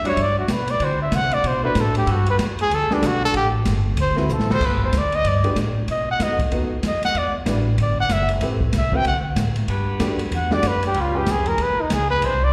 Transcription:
Already playing: upright bass F#2
0.04 saxophone section E3 G3 D4 F#4, grand piano G3 D4 E4 F#4 D5, trumpet C#5, ride
0.17 upright bass G2, kick, ride
0.22 trumpet D5
0.39 trumpet F#4
0.48 upright bass B2, trumpet B4, kick, snare, hi-hat pedal, ride
0.68 trumpet D5, ride
0.80 upright bass D3, saxophone section E3 C4 D4 F#4, kick, ride
0.84 trumpet C5
1.02 trumpet E5
1.12 upright bass C3, trumpet F#5, kick, snare, hi-hat pedal, ride
1.31 trumpet D5, ride
1.44 upright bass B2, trumpet C5, kick, ride
1.63 grand piano A3 D4 E4 F#4 C5, trumpet B4
1.75 upright bass A2, kick, snare, hi-hat pedal, ride
1.80 trumpet A4
1.95 trumpet G4, ride
2.07 upright bass G2, saxophone section G3 B3 F#4 A4, kick, ride
2.11 trumpet F#4
2.26 trumpet B4, ride
2.39 upright bass F#2, kick, snare, hi-hat pedal, ride
2.59 trumpet G#4, ride
2.70 upright bass D2, kick, ride
2.74 trumpet A4
2.90 grand piano A3 D4 F#4 G4 B4, muted upright bass stroke, snare
2.94 trumpet D4
3.02 upright bass B1, kick, snare, hi-hat pedal, ride
3.07 trumpet F#4
3.25 trumpet A4
3.33 upright bass A1, trumpet G4, kick, ride
3.65 upright bass G1, kick, snare, hi-hat pedal, ride
3.97 upright bass D2, kick, ride
4.01 trumpet C5
4.16 grand piano A3 C4 E4 F#4 B4, trumpet E4, snare
4.29 upright bass B1, hi-hat pedal
4.33 trumpet A4
4.40 upright bass A1, snare
4.50 upright bass F#1, saxophone section G3 B3 F#4 A4, trumpet C5, snare
4.60 upright bass G1, kick, crash
4.65 trumpet B4
4.85 trumpet C5
4.92 upright bass D2, kick, snare, hi-hat pedal, ride
4.98 trumpet D5
5.12 trumpet D#5, ride
5.24 upright bass G2, trumpet D5, kick, ride
5.44 grand piano A3 D4 F#4 G4 B4, ride
5.55 upright bass A2, kick, snare, hi-hat pedal, ride
5.88 upright bass B2, trumpet D#5, kick, ride
6.11 trumpet F#5
6.19 upright bass F#2, grand piano A3 B3 D#4 F#4 B4, trumpet D#5, kick, snare, hi-hat pedal, ride
6.39 kick, ride
6.51 upright bass D#2, grand piano A3 B3 D#4 F#4 B4, kick, ride
6.69 muted upright bass stroke
6.83 upright bass F#2, kick, snare, hi-hat pedal, ride
6.87 trumpet D#5
6.94 snare
7.02 trumpet F#5, muted upright bass stroke, snare, ride
7.14 upright bass E2, trumpet D5, kick, ride
7.45 upright bass A1, grand piano G3 D4 E4 F#4 B4, kick, snare, hi-hat pedal, ride
7.78 upright bass G1, kick, ride
7.82 trumpet D5
8.00 trumpet F#5
8.09 upright bass F#1, trumpet E5, kick, snare, hi-hat pedal, ride
8.29 ride
8.41 upright bass A1, grand piano A3 C4 E4 G4 B4, kick, snare, ride
8.60 kick
8.73 upright bass C2, kick, snare, hi-hat pedal, ride
8.78 trumpet E5
8.92 grand piano A3 C4 E4 F#4 B4, trumpet G5, kick
9.04 upright bass D2, trumpet F#5, kick, ride
9.35 upright bass A2, kick, snare, hi-hat pedal, ride
9.56 ride
9.68 upright bass G2, saxophone section D4 F#4 G4 B4, kick, ride
10.00 upright bass F#2, grand piano A3 D4 F#4 G4 B4, kick, snare, hi-hat pedal, ride
10.19 ride
10.31 upright bass E2, kick, ride
10.35 trumpet F#5
10.51 grand piano A3 D4 F#4 G4 D5, trumpet D5, snare
10.63 upright bass F#2, kick, snare, hi-hat pedal, ride
10.68 trumpet B4
10.83 trumpet G4, ride
10.94 upright bass C#2, saxophone section G3 C#4 F4 B4, kick, ride
11.00 trumpet F4
11.14 grand piano G#3 C#4 F4 G4 B4, trumpet G4
11.26 upright bass F2, kick, snare, hi-hat pedal, ride
11.31 trumpet G#4
11.46 trumpet A#4, ride
11.58 upright bass D#2, kick, ride
11.62 trumpet B4
11.81 trumpet D#4
11.90 upright bass C#2, trumpet G#4, kick, snare, hi-hat pedal, ride
12.10 trumpet B4
12.21 upright bass C2, saxophone section F#3 D4 E4 B4, trumpet C5, kick, ride
12.44 trumpet D5

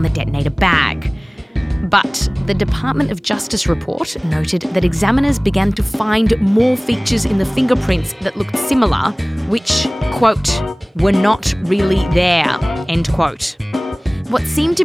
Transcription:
0.07 slap bass G#1, kick, closed hi-hat, muted conga
0.40 closed hi-hat, muted conga
0.58 kick
0.72 slap bass D#2, snare, closed hi-hat
1.05 kick, closed hi-hat, muted conga, high conga, low conga
1.38 muted slap bass stroke, closed hi-hat
1.56 slap bass D#2, kick, snare, closed hi-hat
1.70 kick, closed hi-hat, high conga
2.02 snare, closed hi-hat, muted conga
2.21 slap bass C2, kick, high conga
2.35 slap bass F1, closed hi-hat, low conga
2.54 slap bass F#1
2.68 slap bass G#1, kick, closed hi-hat
3.01 closed hi-hat
3.33 snare, closed hi-hat
3.52 muted slap bass stroke
3.66 slap bass D#2, kick, closed hi-hat, high conga, low conga
3.98 closed hi-hat
4.17 muted slap bass stroke, snare, closed hi-hat
4.31 slap bass D#2, closed hi-hat, muted conga, high conga
4.63 snare, closed hi-hat, muted conga
4.82 slap bass C2, kick, high conga
4.96 slap bass F1, closed hi-hat, muted conga, low conga
5.15 slap bass F#1
5.29 slap bass G#1, kick, closed hi-hat, muted conga
5.61 closed hi-hat, muted conga
5.80 kick
5.94 snare, closed hi-hat
6.13 muted slap bass stroke
6.26 slap bass D#2, kick, closed hi-hat, high conga, low conga
6.46 snare
6.59 slap bass G#2, snare, muted conga
6.78 snare
6.91 slap bass G#2, snare, high conga
7.10 slap bass G#1, snare
7.24 slap bass G#1, snare, muted conga
7.42 slap bass F#1, snare, high conga
7.57 snare, muted conga, low conga
7.75 slap bass G#1, snare
7.89 slap bass G#1, kick, crash, low conga, shaker
8.09 shaker
8.21 muted slap bass stroke, closed hi-hat, muted conga
8.39 slap bass G#2, shaker
8.54 clean electric guitar C4 F#4 A#4 D#5, snare, closed hi-hat, muted conga, shaker
8.72 muted slap bass stroke, shaker
8.86 slap bass F#2, kick, closed hi-hat, high conga, low conga, shaker
9.04 snare, shaker
9.18 slap bass D#2, closed hi-hat, muted conga, shaker
9.37 snare, shaker
9.51 open hi-hat, high conga
9.70 slap bass D#2, clean electric guitar C4 F#4 A#4 D#5, shaker
9.83 clean electric guitar C4 F#4 A#4 D#5, snare, closed hi-hat, shaker
10.01 slap bass G#2, clean electric guitar C4 F#4 A#4 D#5, kick, high conga, shaker
10.16 closed hi-hat, muted conga, low conga
10.34 slap bass F#1, closed hi-hat, shaker
10.48 slap bass G#1, clean electric guitar C4 F#4 A#4 D#5, kick, closed hi-hat, muted conga, low conga, shaker
10.67 shaker
10.80 muted slap bass stroke, closed hi-hat, muted conga
10.99 slap bass G#2, kick, shaker
11.13 clean electric guitar C4 F#4 A#4 D#5, snare, closed hi-hat, shaker
11.32 muted slap bass stroke, shaker
11.46 slap bass F#2, kick, closed hi-hat, muted conga, high conga, low conga, shaker
11.65 snare, shaker
11.78 slap bass D#2, clean electric guitar C4 F#4 A#4 D#5, closed hi-hat, shaker
11.96 clean electric guitar C4 F#4 A#4 D#5, kick, snare, closed hi-hat, shaker
12.11 slap bass G#2, kick, open hi-hat, muted conga, high conga
12.29 shaker
12.42 clean electric guitar C4 F#4 A#4 D#5, snare, closed hi-hat, muted conga, shaker
12.62 slap bass G#2, clean electric guitar C4 F#4 A#4 F5, kick, high conga, shaker
12.75 closed hi-hat, muted conga, low conga
12.94 slap bass F#1, closed hi-hat, shaker
13.08 slap bass G#1, kick, closed hi-hat, muted conga, low conga, shaker
13.27 shaker
13.41 muted slap bass stroke, closed hi-hat
13.59 slap bass G#2, shaker
13.73 clean electric guitar C4 F#4 A#4 D#5, snare, closed hi-hat, shaker
13.92 muted slap bass stroke, shaker
14.06 slap bass F#2, kick, closed hi-hat, high conga, low conga, shaker
14.24 snare, shaker
14.38 slap bass D#2, closed hi-hat, muted conga, shaker
14.57 snare, shaker
14.71 open hi-hat, muted conga, high conga

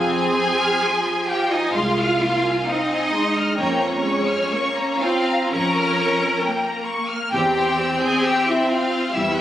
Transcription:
Already playing: double bass section F2, viola section C4, cello section G#4, violin section G#5
0.10 violin section G#5
0.33 violin section C6
0.58 violin section F6
0.81 viola section F3, violin section C6
1.05 violin section G#5
1.27 cello section G4, violin section F5 G5
1.51 cello section D#4, violin section D#5 G#5
1.73 double bass section C2, viola section G#3, cello section F4, violin section F5 C6
1.98 violin section F6
2.21 viola section A#3, violin section C6
2.44 violin section G#5
2.66 viola section C4, cello section D#4, violin section D#5 F5
2.90 violin section G#5
3.12 viola section G#3, violin section C6
3.35 violin section F6
3.57 double bass section F2, viola section A#3, cello section C#4, violin section C#5 G5 A#5
3.81 violin section A#5
4.04 viola section G#3, violin section C#6
4.26 violin section F6
4.51 viola section A#3, violin section C#6
4.75 violin section A#5
5.01 viola section C4, cello section F4, violin section F5 G5
5.27 violin section A#5
5.51 double bass section F2, viola section C#4, cello section A#4, violin section A#5 C#6
5.76 violin section F6
5.99 violin section C#6
6.21 violin section A#5
6.43 viola section A#3, violin section G5
6.64 violin section A#5
6.84 violin section C#6
7.08 violin section F6
7.31 double bass section E2, viola section C4, cello section G4, violin section G5
7.55 violin section C6
7.78 violin section E6
8.01 cello section G#4, violin section G#5 G6
8.24 cello section G4, violin section G5 E6
8.47 cello section E4, violin section E5 C6
8.69 cello section F4, violin section F5 G5
8.91 violin section C6
9.12 double bass section E2, viola section G3, cello section E4, violin section E5 E6
9.35 violin section G6

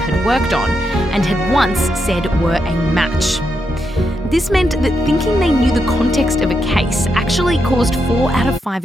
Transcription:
Already playing: ambient pad F#3 A#3 A#4 D#5, cello A#4, violin section A#5
0.11 sub bass D#1, analog synth bass D#2, double bass section D#2, cello section D#2, synth pluck F#3, viola section F#3 C#4, ambient pad F#3 A#3 A#4 C#5, cello A#4, violin section A#5, taiko
0.39 analog synth bass D#2, double bass section D#2, cello section D#2, viola section C#3, synth pluck F#4
0.66 analog synth bass D#2, double bass section D#2, cello section D#2, viola section C#3, synth pluck A#3
0.94 analog synth bass D#2, double bass section D#2, cello section D#2, viola section F#3, synth pluck F#3, cello G#4, violin section G#5, taiko
1.22 analog synth bass D#3, cello F#4, violin section F#5
1.49 analog synth bass D#2, double bass section D#2, cello section D#2, viola section C#3, synth pluck F#4
1.76 double bass section D#2, analog synth bass D#2, cello section D#2, synth pluck F#3, viola section F#3, cello F4, violin section F5
2.04 analog synth bass D#2
2.31 cello section D#2, double bass section D#2, analog synth bass D#2, synth pluck D#3, viola section F#3 A#3, cello D#4, ambient pad D#5, violin section D#5, taiko
2.59 cello section D#2, analog synth bass D#2, double bass section D#2, viola section D#3, synth pluck D#4
2.86 cello section D#2, analog synth bass D#2, double bass section D#2, viola section D#3, synth pluck F#3
3.14 analog synth bass D#2, double bass section D#2, cello section D#2, synth pluck D#3, viola section F#3, taiko
3.42 analog synth bass D#3
3.69 analog synth bass D#2, cello section D#2, double bass section D#2, viola section D#3, synth pluck D#4, taiko mid
3.96 analog synth bass D#2, cello section D#2, double bass section D#2, synth pluck D#3, viola section F#3, taiko low-mid
4.25 analog synth bass D#2, taiko low
4.51 sub bass D#1, double bass section D#2, analog synth bass D#2, cello section D#2, synth pluck D#3, ambient pad F#3 A#3 A#4 D#5, french horn section D#4, viola section A#4 D#5, violin section F#5 A#5, taiko
4.79 analog synth bass D#2, synth pluck D#4
5.06 analog synth bass D#3, synth pluck A#3
5.34 analog synth bass D#2, french horn section C#4
5.62 analog synth bass D#2, synth pluck D#3, french horn section D#4, taiko
5.89 analog synth bass D#2, synth pluck D#4
6.17 analog synth bass D#2, synth pluck F#3
6.44 analog synth bass D#2, synth pluck D#4
6.72 double bass section F1, sub bass F1, analog synth bass F2, cello section F2, synth pluck F3, ambient pad F3 C4 G#4 C5, french horn section G#3, viola section C5, violin section F5 G#5, taiko
6.99 analog synth bass F2, synth pluck F4
7.26 analog synth bass F3, synth pluck C4
7.54 analog synth bass F2, french horn section A#3
7.81 analog synth bass F2, synth pluck F3, french horn section C4, taiko
8.09 analog synth bass F2, synth pluck F4
8.36 analog synth bass F2, synth pluck G#3, french horn section F4

